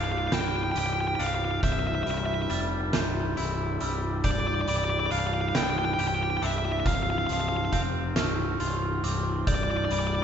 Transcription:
0.00 0.28 C1 medium
0.00 1.19 G2 medium
0.00 2.50 G3 medium
0.00 1.18 D4 medium
0.00 0.32 F6 medium
0.04 0.11 F5 medium
0.12 0.18 F5 medium
0.18 0.26 F5 medium
0.27 0.35 F5 medium
0.32 0.72 C1 medium
0.32 1.63 B3 medium
0.32 0.41 G5 medium
0.32 1.19 G6 medium
0.32 snare medium
0.32 closed hi-hat medium
0.41 0.48 G5 medium
0.48 0.56 G5 medium
0.56 0.63 G5 medium
0.63 0.71 G5 medium
0.71 1.15 C1 medium
0.71 3.37 G4 medium
0.71 0.78 G5 medium
0.76 0.85 G5 medium
0.76 closed hi-hat medium
0.86 0.93 G5 medium
0.93 1.00 G5 medium
1.01 1.07 G5 medium
1.07 1.15 G5 medium
1.15 1.59 C1 medium
1.15 1.63 D4 medium
1.15 1.23 G5 medium
1.15 1.63 F6 medium
1.20 1.26 F5 medium
1.20 closed hi-hat medium
1.26 1.34 F5 medium
1.35 1.43 F5 medium
1.45 1.51 F5 medium
1.51 1.59 F5 medium
1.63 2.03 C1 medium
1.63 3.81 C2 medium
1.63 1.72 E5 medium
1.63 2.50 G6 medium
1.63 kick medium
1.63 closed hi-hat medium
1.72 1.79 E5 medium
1.79 1.87 E5 medium
1.87 1.94 E5 medium
1.95 2.03 E5 medium
2.03 2.46 C1 medium
2.03 4.23 G2 medium
2.03 2.10 E5 medium
2.03 closed hi-hat medium
2.11 2.17 E5 medium
2.18 2.25 E5 medium
2.26 2.33 E5 medium
2.34 2.41 E5 medium
2.42 2.50 E5 medium
2.50 2.90 F1 medium
2.50 3.80 G3 medium
2.50 2.58 E5 soft
2.50 2.94 A6 medium
2.50 closed hi-hat medium
2.93 3.34 C1 medium
2.93 4.24 C3 medium
2.93 3.81 G6 medium
2.93 snare medium
2.93 closed hi-hat medium
3.37 3.77 C1 medium
3.37 4.24 E4 medium
3.37 closed hi-hat medium
3.80 4.21 C1 medium
3.80 4.25 G3 medium
3.80 4.25 E6 medium
3.80 closed hi-hat medium
4.24 4.64 C1 medium
4.24 6.42 G2 medium
4.24 4.30 D5 medium
4.24 5.12 G6 medium
4.24 kick loud
4.24 closed hi-hat medium
4.31 4.38 D5 medium
4.40 4.47 D5 medium
4.47 4.54 D5 medium
4.55 4.61 D5 medium
4.61 4.69 D5 medium
4.68 5.08 C1 medium
4.68 6.86 G3 medium
4.68 4.76 D5 medium
4.68 closed hi-hat medium
4.77 4.84 D5 medium
4.84 4.90 D5 medium
4.90 4.97 D5 medium
5.00 5.06 D5 medium
5.06 5.11 D5 medium
5.11 5.51 C1 medium
5.11 6.40 D4 medium
5.11 5.18 F5 medium
5.11 5.55 F6 medium
5.11 closed hi-hat medium
5.19 5.26 F5 medium
5.27 5.33 F5 medium
5.34 5.41 F5 medium
5.41 5.48 F5 medium
5.49 5.56 F5 medium
5.55 5.95 C1 medium
5.55 6.86 B3 medium
5.55 5.62 G5 medium
5.55 6.42 G6 medium
5.55 snare medium
5.55 closed hi-hat medium
5.63 5.70 G5 medium
5.70 5.77 G5 medium
5.78 5.84 G5 medium
5.85 5.92 G5 medium
5.93 6.00 G5 medium
5.98 6.38 C1 medium
5.98 6.86 G4 medium
5.98 6.07 G5 medium
5.98 closed hi-hat medium
6.08 6.14 G5 medium
6.15 6.22 G5 medium
6.23 6.30 G5 medium
6.30 6.37 G5 medium
6.37 6.45 G5 medium
6.42 6.82 C1 medium
6.42 6.86 D4 medium
6.42 6.50 E5 medium
6.42 6.86 E6 medium
6.42 closed hi-hat medium
6.51 6.58 E5 medium
6.58 6.65 E5 medium
6.65 6.72 E5 medium
6.72 6.79 E5 medium
6.80 6.86 E5 medium
6.85 7.25 C1 medium
6.85 9.04 F2 medium
6.85 6.94 F5 medium
6.85 7.73 F6 medium
6.85 kick loud
6.85 closed hi-hat medium
6.95 7.02 F5 medium
7.03 7.10 F5 medium
7.10 7.18 F5 medium
7.18 7.26 F5 medium
7.27 7.69 C1 medium
7.27 9.47 F3 medium
7.27 7.33 F5 medium
7.27 closed hi-hat medium
7.33 7.40 F5 medium
7.41 7.48 F5 medium
7.48 7.56 F5 medium
7.57 7.64 F5 medium
7.65 7.72 F5 medium
7.72 8.12 F1 medium
7.72 9.02 C4 medium
7.72 7.81 F5 medium
7.72 8.16 G6 medium
7.72 kick medium
7.72 closed hi-hat medium
8.16 8.56 C1 medium
8.16 9.47 A3 medium
8.16 9.03 F6 medium
8.16 snare medium
8.16 closed hi-hat medium
8.60 8.99 C1 medium
8.60 9.47 F4 medium
8.60 closed hi-hat medium
9.03 9.43 C1 medium
9.03 9.47 C4 medium
9.03 9.47 D6 medium
9.03 closed hi-hat medium
9.47 9.87 C1 medium
9.47 10.24 G2 medium
9.47 9.55 D5 medium
9.47 10.24 G6 medium
9.47 kick loud
9.47 closed hi-hat medium
9.55 9.63 D5 medium
9.63 9.70 D5 medium
9.71 9.77 D5 medium
9.77 9.84 D5 medium
9.85 9.92 D5 medium
9.90 10.24 C1 medium
9.90 10.24 G3 medium
9.90 9.99 D5 medium
9.90 closed hi-hat medium
9.99 10.07 D5 medium
10.07 10.15 D5 medium
10.15 10.23 D5 medium

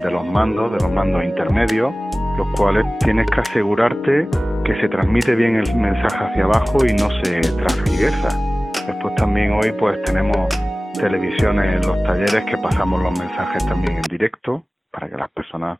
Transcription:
0.00 0.76 G#3 medium
0.00 0.77 B3 medium
0.00 0.77 F#4 medium
0.00 0.32 D#5 medium
0.00 6.06 A#5 medium
0.35 0.66 G#3 medium
0.35 0.66 D#4 medium
0.35 0.66 F#4 medium
0.35 0.67 A#4 medium
0.35 0.67 B4 medium
0.35 kick medium
0.75 1.93 F#3 medium
0.75 0.83 C5 medium
0.80 1.19 F#1 loud
0.80 4.30 F#3 medium
0.80 1.93 C#4 medium
0.80 4.29 D#4 medium
0.80 1.94 D#4 medium
0.80 4.29 G#4 medium
0.80 1.94 G#4 medium
0.80 1.95 A#4 medium
0.80 1.53 C#5 loud
0.80 kick loud
0.80 closed hi-hat medium
1.49 1.66 G#1 medium
1.49 2.15 G#5 loud
1.49 kick medium
1.68 finger snap loud
1.68 closed hi-hat medium
2.12 2.89 F#1 medium
2.12 2.85 A#5 loud
2.12 closed hi-hat medium
2.57 closed hi-hat medium
2.84 3.03 F#5 medium
3.01 3.39 G#1 loud
3.01 3.90 A#5 loud
3.01 kick medium
3.01 closed hi-hat medium
3.28 cross-stick loud
3.45 finger snap loud
3.45 closed hi-hat medium
3.88 4.18 F#3 medium
3.88 4.19 C#4 medium
3.88 4.19 D#4 medium
3.88 4.20 G#4 medium
3.88 4.20 A#4 medium
4.32 4.71 G#1 loud
4.32 5.46 G#3 medium
4.32 7.82 B3 medium
4.32 5.46 D#4 medium
4.32 7.82 F#4 medium
4.32 5.47 F#4 medium
4.32 5.47 A#4 medium
4.32 5.48 B4 loud
4.32 kick loud
4.32 closed hi-hat medium
5.02 5.19 A#1 loud
5.02 kick loud
5.21 finger snap loud
5.21 closed hi-hat medium
5.65 6.04 B1 medium
5.65 6.07 F5 loud
5.65 closed hi-hat medium
6.09 7.84 G#4 medium
6.09 6.56 F#5 loud
6.09 closed hi-hat medium
6.35 6.51 A#1 medium
6.54 6.76 G#1 loud
6.54 6.80 D#5 loud
6.54 kick medium
6.54 closed hi-hat medium
6.66 closed hi-hat medium
6.79 6.95 A#1 medium
6.79 7.38 D#5 medium
6.79 cross-stick loud
6.79 closed hi-hat medium
6.88 closed hi-hat medium
6.98 7.20 B1 medium
6.98 snare medium
6.98 closed hi-hat medium
7.25 snare medium
7.41 7.64 A#1 medium
7.41 7.71 G#3 medium
7.41 7.72 D#4 medium
7.41 7.72 F#4 medium
7.41 7.73 A#4 medium
7.41 7.73 B4 medium
7.41 snare medium
7.68 7.84 G#1 medium
7.68 snare medium
7.85 8.63 F#1 loud
7.85 8.99 F#3 medium
7.85 11.35 F#3 medium
7.85 8.99 C#4 medium
7.85 11.35 D#4 medium
7.85 9.00 D#4 medium
7.85 11.35 G#4 medium
7.85 9.00 G#4 medium
7.85 9.01 A#4 medium
7.85 8.76 G#5 loud
7.85 14.06 A#5 medium
7.85 kick loud
7.85 closed hi-hat medium
7.85 crash medium
8.30 closed hi-hat medium
8.74 9.46 F#5 loud
8.74 clap loud
8.74 closed hi-hat medium
9.18 9.57 A#1 medium
9.18 kick medium
9.18 closed hi-hat medium
9.45 9.65 D#5 medium
9.62 10.53 C#5 loud
9.62 closed hi-hat medium
10.07 10.67 G#1 medium
10.07 closed hi-hat medium
10.34 cross-stick loud
10.51 11.21 F#5 loud
10.51 clap loud
10.51 closed hi-hat medium
10.94 11.24 F#3 medium
10.94 11.25 C#4 medium
10.94 11.25 D#4 medium
10.94 11.26 G#4 medium
10.94 11.26 A#4 medium
10.94 closed hi-hat medium
11.38 12.16 G#1 loud
11.38 12.52 G#3 medium
11.38 14.06 G#3 medium
11.38 14.06 B3 medium
11.38 12.52 D#4 medium
11.38 14.06 F#4 medium
11.38 12.53 F#4 medium
11.38 12.53 A#4 medium
11.38 12.54 B4 medium
11.38 12.29 D#5 loud
11.38 kick loud
11.38 closed hi-hat medium
11.83 closed hi-hat medium
12.27 12.74 F#5 loud
12.27 clap loud
12.27 closed hi-hat medium
12.71 13.10 B1 loud
12.71 13.17 A#5 loud
12.71 kick loud
12.71 closed hi-hat medium
13.16 14.06 G#5 loud
13.16 closed hi-hat medium
13.60 13.98 G#1 loud
13.60 closed hi-hat medium
13.87 cross-stick loud

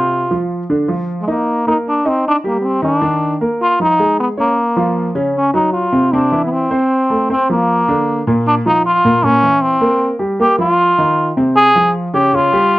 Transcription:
0.00 0.24 C3 medium
0.00 0.24 C4 medium
0.00 0.47 F4 medium
0.31 0.62 F3 medium
0.31 0.62 F4 medium
0.70 0.85 D3 medium
0.70 0.85 D4 medium
0.88 1.20 F3 medium
0.88 1.20 F4 medium
1.21 1.30 G#3 medium
1.28 1.67 A#3 medium
1.28 1.59 D#4 medium
1.28 1.59 D#5 medium
1.67 1.98 A#3 medium
1.67 1.76 D#4 medium
1.67 1.99 A#4 medium
1.89 2.10 D4 medium
2.05 2.26 C4 medium
2.05 2.37 D#4 medium
2.05 2.37 D#5 medium
2.28 2.36 D4 loud
2.44 2.76 G3 medium
2.44 2.59 A#3 medium
2.44 2.76 G4 medium
2.61 2.67 B3 medium
2.61 2.84 C4 medium
2.82 2.98 D#3 medium
2.82 3.38 D4 medium
2.82 2.98 D#4 medium
3.02 3.34 D#3 medium
3.02 3.34 D4 medium
3.41 3.73 A#3 medium
3.41 3.73 A#4 medium
3.62 3.79 F4 loud
3.80 3.96 F3 medium
3.80 4.17 D#4 medium
3.80 3.96 F4 medium
3.99 4.31 G#3 medium
3.99 4.31 G#4 medium
4.20 4.28 B3 medium
4.37 5.13 A#3 medium
4.37 4.54 C#4 medium
4.37 4.54 C#5 medium
4.76 5.08 F3 medium
4.76 5.09 F4 medium
5.15 5.47 C#3 medium
5.15 5.47 C#4 medium
5.36 5.54 C#4 medium
5.54 5.86 F#3 medium
5.54 5.72 D#4 medium
5.54 5.86 F#4 medium
5.73 6.14 F4 medium
5.92 6.09 C3 medium
5.92 6.09 C4 medium
6.13 6.29 C3 medium
6.13 6.29 C4 medium
6.13 6.44 D4 medium
6.32 6.64 E3 medium
6.32 6.64 E4 medium
6.45 6.54 B3 medium
6.52 7.29 C4 medium
6.70 7.02 C4 medium
6.70 7.03 C5 medium
7.10 7.26 A3 medium
7.10 7.26 A4 medium
7.30 7.45 C4 medium
7.30 7.48 C4 medium
7.30 7.45 C5 medium
7.49 7.81 F3 medium
7.49 8.23 A#3 medium
7.49 7.81 F4 medium
7.88 8.20 D3 medium
7.88 8.20 D4 medium
8.27 8.59 A#2 medium
8.27 8.59 A#3 medium
8.47 8.55 D4 loud
8.66 8.97 F3 medium
8.66 8.84 D#4 medium
8.66 8.97 F4 medium
8.86 9.25 F4 loud
9.05 9.20 A#2 medium
9.05 9.20 A#3 medium
9.23 9.39 A#2 medium
9.23 9.39 A#3 medium
9.23 9.63 C#4 loud
9.43 9.74 E3 medium
9.43 9.75 E4 medium
9.62 10.12 C4 medium
9.81 10.13 A#3 medium
9.81 10.13 A#4 medium
10.19 10.35 G3 medium
10.19 10.35 G4 medium
10.39 10.55 A#3 medium
10.39 10.58 G4 medium
10.39 10.55 A#4 medium
10.58 10.90 F3 medium
10.58 10.90 F4 medium
10.58 11.32 F4 loud
10.98 11.30 D#3 medium
10.98 11.30 D#4 medium
11.37 11.68 C3 medium
11.37 11.68 C4 medium
11.56 11.92 G#4 loud
11.75 12.07 F3 medium
11.75 12.07 F4 medium
12.14 12.29 C#3 medium
12.14 12.30 C#4 medium
12.14 12.37 G4 loud
12.33 12.49 C#3 medium
12.33 12.49 C#4 medium
12.33 12.79 F4 loud
12.52 12.79 G3 medium
12.52 12.79 G4 medium

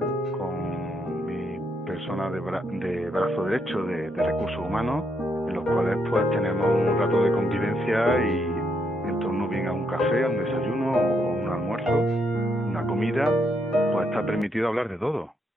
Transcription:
0.01 2.05 C3 soft
0.01 1.05 G#4 medium
0.56 1.37 D#3 soft
1.05 1.88 A#3 soft
1.05 3.69 G4 soft
1.57 2.41 D#3 soft
2.07 4.15 C3 soft
2.64 3.49 A#3 soft
3.15 3.99 D#3 soft
3.15 4.15 A#4 medium
3.15 4.19 D5 medium
3.69 4.20 A#3 soft
4.18 6.11 D#2 medium
4.18 5.63 A#4 medium
4.18 5.67 D#5 medium
4.69 5.48 D#3 soft
5.19 5.63 A#3 soft
5.19 5.64 G4 soft
5.66 6.45 A#2 soft
5.66 6.12 G4 medium
5.66 6.15 A#4 medium
6.15 6.93 D#3 medium
6.15 6.60 G#4 medium
6.15 6.63 C5 medium
6.62 7.41 A#2 soft
6.62 6.86 G4 medium
6.62 6.87 A#4 medium
6.87 7.10 F4 medium
6.87 7.11 G#4 medium
7.12 7.56 A#3 soft
7.12 8.04 G4 medium
7.12 8.07 A#4 medium
7.60 8.07 D#3 soft
8.06 9.96 F2 medium
8.06 9.02 F4 medium
8.06 9.99 G#4 medium
8.56 9.33 D#3 soft
9.04 9.48 G#3 soft
9.04 9.48 F4 medium
9.53 10.29 C3 medium
9.99 10.75 D#3 soft
9.99 10.90 G#4 medium
9.99 10.93 C5 medium
10.48 11.22 C3 soft
10.94 11.37 G#3 soft
10.94 11.37 F4 soft
10.94 11.84 C5 medium
10.94 11.87 D#5 medium
11.42 11.88 D#3 soft
11.86 13.70 A#2 medium
11.86 13.24 A#4 medium
11.86 13.27 F5 medium
12.35 12.79 G#3 soft
12.81 13.23 G#3 soft
12.81 13.23 F4 soft
13.26 14.01 D#3 soft
13.26 13.70 A#4 medium
13.26 13.73 D5 medium
13.73 14.42 G#3 medium
13.73 14.42 A#4 medium
13.73 14.42 D#5 medium
14.20 14.42 D#3 soft

